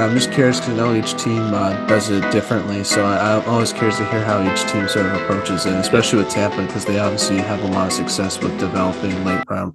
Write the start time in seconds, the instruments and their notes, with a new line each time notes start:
0.00 analog synth bass F#2, clarinet B4, cuban tres B4, high bongo, high conga
0.16 analog synth bass E2, steel-string acoustic guitar B2 F#3 B3 D#4 F#4, clarinet D#5, high bongo, low bongo, high conga, short guiro, claves
0.34 steel-string acoustic guitar B3 D#4 F#4, cuban tres G4, high bongo, short guiro
0.51 steel-string acoustic guitar B2 E3 G3 B3 E4, cuban tres E4, high bongo, high conga, long guiro
0.68 steel-string acoustic guitar G3 B3 E4, cuban tres B4, high bongo, high conga
0.85 steel-string acoustic guitar B2 E3 G3 B3 E4, high bongo, high conga, short guiro, claves
1.02 analog synth bass B1, steel-string acoustic guitar G3 B3 E4, cuban tres G4, high conga, short guiro
1.20 muted steel-string acoustic guitar stroke, high bongo, high conga, long guiro
1.37 cuban tres E5, high bongo, high conga, claves
1.54 analog synth bass B1, steel-string acoustic guitar B2 E3 G3 B3 E4, high bongo, low bongo, high conga, short guiro
1.71 steel-string acoustic guitar G3 B3 E4, cuban tres D#4, high bongo, high conga, short guiro
1.88 analog synth bass B1, steel-string acoustic guitar F#3 B3 D#4, cuban tres D#4 F#4 B4, clarinet B4, low bongo, high conga, long guiro, claves
2.22 analog synth bass B1, steel-string acoustic guitar F#3 B3 D#4, cuban tres D#4 F#4 B4, clarinet B4, low bongo, high conga, long guiro, claves
2.91 analog synth bass B1, steel-string acoustic guitar F#3 B3 D#4, cuban tres D#4 F#4 B4, clarinet B4, low bongo, high conga, long guiro, claves
3.25 steel-string acoustic guitar B2 E3 G3 B3 E4, cuban tres E4, high bongo, high conga, long guiro, maracas
3.42 steel-string acoustic guitar G3 B3 E4, cuban tres B4, high bongo, high conga
3.59 steel-string acoustic guitar B2 E3 G3 B3 E4, high bongo, high conga, short guiro, claves, maracas
3.77 analog synth bass B1, steel-string acoustic guitar G3 B3 E4, cuban tres G4, flute B4, clarinet E5, high conga, short guiro, maracas
3.94 muted steel-string acoustic guitar stroke, high bongo, high conga, long guiro, maracas
4.11 cuban tres E5, high bongo, high conga, claves
4.28 analog synth bass A1, steel-string acoustic guitar B2 E3 G3 B3 E4, high bongo, low bongo, high conga, short guiro, maracas
4.45 steel-string acoustic guitar G3 B3 E4, cuban tres A4, flute A4, clarinet C5, high bongo, high conga, short guiro, maracas
4.62 steel-string acoustic guitar E3 A3 C4 E4, cuban tres C5, high bongo, high conga, long guiro, claves, maracas
4.80 steel-string acoustic guitar A3 C4 E4, flute E4, clarinet B4, high bongo, high conga
4.97 steel-string acoustic guitar E3 A3 C4 E4, cuban tres E4, high bongo, high conga, short guiro, maracas
5.14 analog synth bass E2, steel-string acoustic guitar A3 C4 E4, flute E4, clarinet A4, cuban tres C5, high conga, short guiro, claves, maracas
5.31 muted steel-string acoustic guitar stroke, high bongo, high conga, long guiro, maracas
5.49 cuban tres E5, high bongo, high conga, maracas
5.65 analog synth bass F#2, steel-string acoustic guitar E3 A3 C4 E4, high bongo, low bongo, high conga, short guiro, claves, maracas
5.82 steel-string acoustic guitar A3 C4 E4, cuban tres F#4, high bongo, high conga, short guiro, maracas
6.00 steel-string acoustic guitar F#3 A3 C4 F#4, cuban tres C4, high bongo, high conga, long guiro, maracas
6.17 steel-string acoustic guitar A3 C4 F#4, cuban tres A4, high bongo, high conga, maracas
6.34 steel-string acoustic guitar F#3 A3 C4 F#4, high bongo, high conga, short guiro, claves, maracas
6.51 analog synth bass C2, steel-string acoustic guitar A3 C4 F#4, cuban tres F#4, high conga, short guiro, maracas
6.69 muted steel-string acoustic guitar stroke, high bongo, high conga, long guiro, maracas
6.86 cuban tres C5, high bongo, high conga, claves
7.02 analog synth bass B1, steel-string acoustic guitar F#3 A3 C4 F#4, high bongo, low bongo, high conga, short guiro, maracas
7.20 steel-string acoustic guitar A3 C4 F#4, cuban tres D#4, high bongo, high conga, short guiro, maracas
7.37 steel-string acoustic guitar B2 F#3 B3 D#4 F#4, cuban tres F#4, high bongo, high conga, long guiro, claves, maracas
7.54 steel-string acoustic guitar B3 D#4 F#4, high bongo, high conga
7.72 steel-string acoustic guitar B2 F#3 B3 D#4 F#4, cuban tres B3, high bongo, high conga, short guiro, maracas
7.89 analog synth bass F#2, steel-string acoustic guitar B3 D#4 F#4, cuban tres F#4, high conga, short guiro, claves, maracas
8.06 muted steel-string acoustic guitar stroke, high bongo, high conga, long guiro, maracas
8.24 analog synth bass F#2, cuban tres B4, high bongo, high conga, maracas
8.41 analog synth bass E2, steel-string acoustic guitar B2 F#3 B3 D#4 F#4, high bongo, low bongo, high conga, short guiro, claves, maracas
8.58 steel-string acoustic guitar B3 D#4 F#4, cuban tres G4, high bongo, short guiro, maracas
8.75 steel-string acoustic guitar B2 E3 G3 B3 E4, cuban tres E4, high bongo, high conga, long guiro, maracas
8.92 steel-string acoustic guitar G3 B3 E4, cuban tres B4, high bongo, high conga, maracas
9.10 steel-string acoustic guitar B2 E3 G3 B3 E4, high bongo, high conga, short guiro, claves, maracas
9.27 analog synth bass B1, steel-string acoustic guitar G3 B3 E4, cuban tres G4, flute C5, clarinet E5, high conga, short guiro, maracas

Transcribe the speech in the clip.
I'm just curious because I know each team uh, does it differently. So I, I'm always curious to hear how each team sort of approaches it, Yeah. especially with Tampa, because they obviously have a lot of success with developing late round